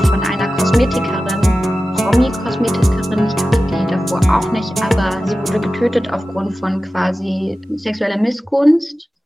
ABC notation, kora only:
X:1
M:4/4
L:1/16
Q:"Swing 16ths" 1/4=86
K:A
V:1 name="Kora" clef=bass
F,,2 C, F,,2 E, F,,2 F, F,,2 A, F,,2 C, F,, | F,,2 C, F,,2 E, F,,2 F, F,,2 A, F,,2 C, F,, | F,,2 z12 z2 |]